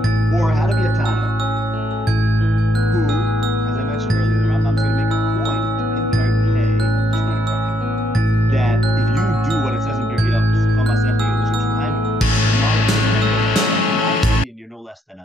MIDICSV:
0, 0, Header, 1, 7, 480
1, 0, Start_track
1, 0, Key_signature, 3, "major"
1, 0, Tempo, 675676
1, 28, Time_signature, 3, 2, 24, 8
1, 10257, End_track
2, 0, Start_track
2, 0, Title_t, "Glockenspiel"
2, 0, Program_c, 0, 9
2, 29, Note_on_c, 0, 93, 65
2, 508, Note_on_c, 0, 90, 62
2, 509, Note_off_c, 0, 93, 0
2, 749, Note_off_c, 0, 90, 0
2, 750, Note_on_c, 0, 88, 54
2, 984, Note_off_c, 0, 88, 0
2, 992, Note_on_c, 0, 88, 59
2, 1471, Note_off_c, 0, 88, 0
2, 1471, Note_on_c, 0, 92, 64
2, 1951, Note_off_c, 0, 92, 0
2, 1955, Note_on_c, 0, 90, 55
2, 2193, Note_off_c, 0, 90, 0
2, 2196, Note_on_c, 0, 88, 52
2, 2427, Note_off_c, 0, 88, 0
2, 2436, Note_on_c, 0, 88, 55
2, 2914, Note_off_c, 0, 88, 0
2, 2914, Note_on_c, 0, 93, 65
2, 3392, Note_on_c, 0, 90, 59
2, 3393, Note_off_c, 0, 93, 0
2, 3632, Note_off_c, 0, 90, 0
2, 3632, Note_on_c, 0, 88, 53
2, 3866, Note_off_c, 0, 88, 0
2, 3875, Note_on_c, 0, 88, 61
2, 4354, Note_off_c, 0, 88, 0
2, 4355, Note_on_c, 0, 93, 65
2, 4829, Note_on_c, 0, 90, 58
2, 4834, Note_off_c, 0, 93, 0
2, 5065, Note_on_c, 0, 88, 52
2, 5071, Note_off_c, 0, 90, 0
2, 5298, Note_off_c, 0, 88, 0
2, 5307, Note_on_c, 0, 88, 60
2, 5789, Note_on_c, 0, 93, 66
2, 5790, Note_off_c, 0, 88, 0
2, 6272, Note_off_c, 0, 93, 0
2, 6273, Note_on_c, 0, 90, 58
2, 6514, Note_off_c, 0, 90, 0
2, 6514, Note_on_c, 0, 88, 58
2, 6743, Note_off_c, 0, 88, 0
2, 6752, Note_on_c, 0, 88, 60
2, 7232, Note_on_c, 0, 92, 67
2, 7234, Note_off_c, 0, 88, 0
2, 7714, Note_off_c, 0, 92, 0
2, 7716, Note_on_c, 0, 90, 59
2, 7953, Note_on_c, 0, 88, 61
2, 7956, Note_off_c, 0, 90, 0
2, 8187, Note_off_c, 0, 88, 0
2, 8196, Note_on_c, 0, 88, 61
2, 8674, Note_on_c, 0, 93, 76
2, 8675, Note_off_c, 0, 88, 0
2, 9152, Note_on_c, 0, 90, 67
2, 9154, Note_off_c, 0, 93, 0
2, 9391, Note_on_c, 0, 88, 65
2, 9393, Note_off_c, 0, 90, 0
2, 9624, Note_off_c, 0, 88, 0
2, 9633, Note_on_c, 0, 88, 74
2, 10112, Note_on_c, 0, 93, 79
2, 10113, Note_off_c, 0, 88, 0
2, 10257, Note_off_c, 0, 93, 0
2, 10257, End_track
3, 0, Start_track
3, 0, Title_t, "Ambient pad"
3, 0, Program_c, 1, 92
3, 8671, Note_on_c, 1, 69, 67
3, 8674, Note_on_c, 1, 64, 72
3, 8674, Note_on_c, 1, 73, 63
3, 8675, Note_on_c, 1, 81, 79
3, 10257, Note_off_c, 1, 64, 0
3, 10257, Note_off_c, 1, 69, 0
3, 10257, Note_off_c, 1, 73, 0
3, 10257, Note_off_c, 1, 81, 0
3, 10257, End_track
4, 0, Start_track
4, 0, Title_t, "Clean electric guitar"
4, 0, Program_c, 2, 27
4, 29, Note_on_c, 2, 45, 53
4, 271, Note_on_c, 2, 54, 49
4, 512, Note_on_c, 2, 61, 53
4, 751, Note_on_c, 2, 66, 52
4, 984, Note_off_c, 2, 61, 0
4, 992, Note_on_c, 2, 61, 51
4, 1230, Note_off_c, 2, 45, 0
4, 1232, Note_on_c, 2, 57, 46
4, 1471, Note_off_c, 2, 54, 0
4, 1471, Note_off_c, 2, 57, 0
4, 1471, Note_off_c, 2, 61, 0
4, 1471, Note_off_c, 2, 66, 0
4, 1472, Note_on_c, 2, 45, 58
4, 1711, Note_on_c, 2, 52, 48
4, 1950, Note_on_c, 2, 59, 48
4, 2191, Note_on_c, 2, 68, 49
4, 2428, Note_off_c, 2, 59, 0
4, 2430, Note_on_c, 2, 59, 50
4, 2666, Note_on_c, 2, 57, 45
4, 2672, Note_off_c, 2, 45, 0
4, 2909, Note_off_c, 2, 57, 0
4, 2909, Note_on_c, 2, 45, 52
4, 2911, Note_off_c, 2, 68, 0
4, 2930, Note_off_c, 2, 59, 0
4, 3147, Note_off_c, 2, 52, 0
4, 3150, Note_on_c, 2, 52, 45
4, 3385, Note_on_c, 2, 61, 50
4, 3627, Note_on_c, 2, 64, 54
4, 3864, Note_off_c, 2, 61, 0
4, 3866, Note_on_c, 2, 61, 52
4, 4104, Note_on_c, 2, 59, 47
4, 4125, Note_off_c, 2, 45, 0
4, 4343, Note_on_c, 2, 45, 54
4, 4352, Note_off_c, 2, 52, 0
4, 4585, Note_on_c, 2, 52, 49
4, 4824, Note_off_c, 2, 61, 0
4, 4827, Note_on_c, 2, 61, 50
4, 4830, Note_off_c, 2, 64, 0
4, 5066, Note_on_c, 2, 64, 55
4, 5298, Note_off_c, 2, 61, 0
4, 5306, Note_on_c, 2, 61, 51
4, 5309, Note_off_c, 2, 59, 0
4, 5548, Note_on_c, 2, 59, 48
4, 5549, Note_off_c, 2, 45, 0
4, 5790, Note_off_c, 2, 52, 0
4, 5790, Note_off_c, 2, 61, 0
4, 5791, Note_off_c, 2, 59, 0
4, 5791, Note_off_c, 2, 64, 0
4, 5792, Note_on_c, 2, 45, 57
4, 6037, Note_on_c, 2, 54, 49
4, 6276, Note_on_c, 2, 61, 51
4, 6515, Note_on_c, 2, 66, 57
4, 6748, Note_off_c, 2, 61, 0
4, 6757, Note_on_c, 2, 61, 53
4, 6994, Note_off_c, 2, 45, 0
4, 7000, Note_on_c, 2, 57, 50
4, 7235, Note_off_c, 2, 66, 0
4, 7236, Note_off_c, 2, 54, 0
4, 7236, Note_off_c, 2, 61, 0
4, 7237, Note_off_c, 2, 57, 0
4, 7241, Note_on_c, 2, 45, 60
4, 7481, Note_on_c, 2, 52, 52
4, 7716, Note_on_c, 2, 59, 56
4, 7954, Note_on_c, 2, 68, 52
4, 8187, Note_off_c, 2, 59, 0
4, 8195, Note_on_c, 2, 59, 56
4, 8436, Note_on_c, 2, 57, 53
4, 8438, Note_off_c, 2, 45, 0
4, 8674, Note_off_c, 2, 68, 0
4, 8675, Note_off_c, 2, 57, 0
4, 8675, Note_off_c, 2, 59, 0
4, 8678, Note_off_c, 2, 52, 0
4, 8678, Note_on_c, 2, 45, 67
4, 8922, Note_on_c, 2, 57, 59
4, 9162, Note_on_c, 2, 52, 60
4, 9397, Note_off_c, 2, 57, 0
4, 9399, Note_on_c, 2, 57, 60
4, 9641, Note_on_c, 2, 61, 65
4, 9875, Note_on_c, 2, 69, 63
4, 10113, Note_off_c, 2, 45, 0
4, 10116, Note_on_c, 2, 45, 72
4, 10257, Note_off_c, 2, 45, 0
4, 10257, Note_off_c, 2, 52, 0
4, 10257, Note_off_c, 2, 57, 0
4, 10257, Note_off_c, 2, 61, 0
4, 10257, Note_off_c, 2, 69, 0
4, 10257, End_track
5, 0, Start_track
5, 0, Title_t, "Distorted electric guitar"
5, 0, Program_c, 3, 30
5, 8680, Note_on_c, 3, 57, 67
5, 8688, Note_on_c, 3, 61, 69
5, 8731, Note_off_c, 3, 57, 0
5, 8733, Note_on_c, 3, 57, 44
5, 8741, Note_off_c, 3, 61, 0
5, 8744, Note_on_c, 3, 61, 53
5, 8784, Note_off_c, 3, 57, 0
5, 8787, Note_on_c, 3, 57, 51
5, 8799, Note_off_c, 3, 61, 0
5, 8804, Note_on_c, 3, 61, 63
5, 8842, Note_off_c, 3, 57, 0
5, 8843, Note_off_c, 3, 61, 0
5, 8846, Note_on_c, 3, 61, 52
5, 8848, Note_on_c, 3, 57, 45
5, 8895, Note_off_c, 3, 57, 0
5, 8898, Note_on_c, 3, 57, 57
5, 8901, Note_off_c, 3, 61, 0
5, 8904, Note_on_c, 3, 61, 62
5, 8950, Note_off_c, 3, 57, 0
5, 8953, Note_on_c, 3, 57, 51
5, 8959, Note_off_c, 3, 61, 0
5, 8967, Note_on_c, 3, 61, 58
5, 9004, Note_off_c, 3, 57, 0
5, 9007, Note_on_c, 3, 57, 53
5, 9015, Note_off_c, 3, 61, 0
5, 9018, Note_on_c, 3, 61, 63
5, 9061, Note_off_c, 3, 61, 0
5, 9062, Note_off_c, 3, 57, 0
5, 9064, Note_on_c, 3, 61, 57
5, 9068, Note_on_c, 3, 57, 50
5, 9116, Note_off_c, 3, 57, 0
5, 9119, Note_off_c, 3, 61, 0
5, 9119, Note_on_c, 3, 57, 56
5, 9127, Note_on_c, 3, 61, 71
5, 9171, Note_off_c, 3, 57, 0
5, 9174, Note_on_c, 3, 57, 51
5, 9179, Note_off_c, 3, 61, 0
5, 9182, Note_on_c, 3, 61, 59
5, 9224, Note_off_c, 3, 57, 0
5, 9227, Note_on_c, 3, 57, 62
5, 9230, Note_off_c, 3, 61, 0
5, 9233, Note_on_c, 3, 61, 68
5, 9279, Note_off_c, 3, 57, 0
5, 9282, Note_on_c, 3, 57, 48
5, 9287, Note_off_c, 3, 61, 0
5, 9293, Note_on_c, 3, 61, 55
5, 9335, Note_off_c, 3, 57, 0
5, 9338, Note_on_c, 3, 57, 58
5, 9340, Note_off_c, 3, 61, 0
5, 9343, Note_on_c, 3, 61, 64
5, 9388, Note_off_c, 3, 57, 0
5, 9391, Note_on_c, 3, 57, 53
5, 9394, Note_off_c, 3, 61, 0
5, 9396, Note_on_c, 3, 61, 58
5, 9446, Note_off_c, 3, 57, 0
5, 9449, Note_on_c, 3, 57, 62
5, 9451, Note_off_c, 3, 61, 0
5, 9455, Note_on_c, 3, 61, 72
5, 9495, Note_off_c, 3, 57, 0
5, 9497, Note_on_c, 3, 57, 52
5, 9506, Note_off_c, 3, 61, 0
5, 9509, Note_on_c, 3, 61, 58
5, 9551, Note_off_c, 3, 57, 0
5, 9553, Note_on_c, 3, 57, 60
5, 9562, Note_off_c, 3, 61, 0
5, 9565, Note_on_c, 3, 61, 64
5, 9605, Note_off_c, 3, 57, 0
5, 9608, Note_on_c, 3, 57, 51
5, 9617, Note_off_c, 3, 61, 0
5, 9620, Note_on_c, 3, 61, 62
5, 9654, Note_off_c, 3, 57, 0
5, 9657, Note_on_c, 3, 57, 55
5, 9666, Note_off_c, 3, 61, 0
5, 9669, Note_on_c, 3, 61, 66
5, 9712, Note_off_c, 3, 57, 0
5, 9721, Note_on_c, 3, 57, 50
5, 9723, Note_off_c, 3, 61, 0
5, 9729, Note_on_c, 3, 61, 61
5, 9770, Note_off_c, 3, 57, 0
5, 9773, Note_on_c, 3, 57, 53
5, 9778, Note_off_c, 3, 61, 0
5, 9781, Note_on_c, 3, 61, 62
5, 9827, Note_off_c, 3, 57, 0
5, 9833, Note_on_c, 3, 57, 49
5, 9835, Note_off_c, 3, 61, 0
5, 9846, Note_on_c, 3, 61, 56
5, 9885, Note_off_c, 3, 61, 0
5, 9888, Note_off_c, 3, 57, 0
5, 9888, Note_on_c, 3, 61, 61
5, 9894, Note_on_c, 3, 57, 52
5, 9934, Note_off_c, 3, 57, 0
5, 9937, Note_on_c, 3, 57, 44
5, 9942, Note_off_c, 3, 61, 0
5, 9944, Note_on_c, 3, 61, 54
5, 9992, Note_off_c, 3, 57, 0
5, 9996, Note_on_c, 3, 57, 50
5, 9999, Note_off_c, 3, 61, 0
5, 10003, Note_on_c, 3, 61, 56
5, 10043, Note_off_c, 3, 57, 0
5, 10046, Note_on_c, 3, 57, 47
5, 10054, Note_off_c, 3, 61, 0
5, 10057, Note_on_c, 3, 61, 53
5, 10100, Note_off_c, 3, 57, 0
5, 10111, Note_off_c, 3, 61, 0
5, 10114, Note_on_c, 3, 57, 66
5, 10119, Note_on_c, 3, 61, 76
5, 10164, Note_off_c, 3, 57, 0
5, 10167, Note_on_c, 3, 57, 42
5, 10172, Note_off_c, 3, 61, 0
5, 10175, Note_on_c, 3, 61, 57
5, 10217, Note_off_c, 3, 57, 0
5, 10220, Note_on_c, 3, 57, 56
5, 10224, Note_off_c, 3, 61, 0
5, 10227, Note_on_c, 3, 61, 65
5, 10257, Note_off_c, 3, 57, 0
5, 10257, Note_off_c, 3, 61, 0
5, 10257, End_track
6, 0, Start_track
6, 0, Title_t, "Picked electric bass"
6, 0, Program_c, 4, 34
6, 29, Note_on_c, 4, 33, 53
6, 1442, Note_off_c, 4, 33, 0
6, 1473, Note_on_c, 4, 33, 57
6, 2884, Note_off_c, 4, 33, 0
6, 2912, Note_on_c, 4, 33, 57
6, 4325, Note_off_c, 4, 33, 0
6, 4354, Note_on_c, 4, 33, 58
6, 5766, Note_off_c, 4, 33, 0
6, 5791, Note_on_c, 4, 33, 60
6, 7205, Note_off_c, 4, 33, 0
6, 7234, Note_on_c, 4, 33, 59
6, 8646, Note_off_c, 4, 33, 0
6, 8674, Note_on_c, 4, 33, 78
6, 9605, Note_off_c, 4, 33, 0
6, 10112, Note_on_c, 4, 33, 86
6, 10257, Note_off_c, 4, 33, 0
6, 10257, End_track
7, 0, Start_track
7, 0, Title_t, "Drums"
7, 8673, Note_on_c, 9, 49, 99
7, 8675, Note_on_c, 9, 36, 88
7, 8745, Note_off_c, 9, 49, 0
7, 8746, Note_off_c, 9, 36, 0
7, 9154, Note_on_c, 9, 38, 73
7, 9154, Note_on_c, 9, 42, 65
7, 9225, Note_off_c, 9, 38, 0
7, 9225, Note_off_c, 9, 42, 0
7, 9632, Note_on_c, 9, 38, 79
7, 9632, Note_on_c, 9, 42, 67
7, 9703, Note_off_c, 9, 38, 0
7, 9703, Note_off_c, 9, 42, 0
7, 10110, Note_on_c, 9, 36, 90
7, 10111, Note_on_c, 9, 42, 63
7, 10181, Note_off_c, 9, 36, 0
7, 10183, Note_off_c, 9, 42, 0
7, 10257, End_track
0, 0, End_of_file